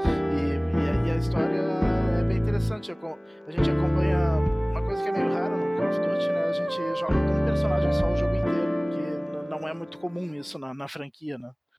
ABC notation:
X:1
M:4/4
L:1/16
Q:"Swing 16ths" 1/4=68
K:Dm
V:1 name="Flugelhorn"
G2 z12 z2 | A6 G2 A2 d4 c2 | d12 z4 |]
V:2 name="Upright piano"
[E,G,B,DE]3 [E,G,B,DE]3 [E,G,B,DG]2 [G,A,=B,^CE]8 | [F,A,CDE]6- [F,A,CDE] [F,A,CDG]3 [F,A,CDG]6 | [F,A,CDG]3 [F,A,CDF]3 [F,A,CDE]8 z2 |]
V:3 name="Upright bass" clef=bass
E,,4 B,,,2 z2 A,,,4 z4 | D,,4 A,,,2 z8 z2 | D,,4 A,,,2 z8 z2 |]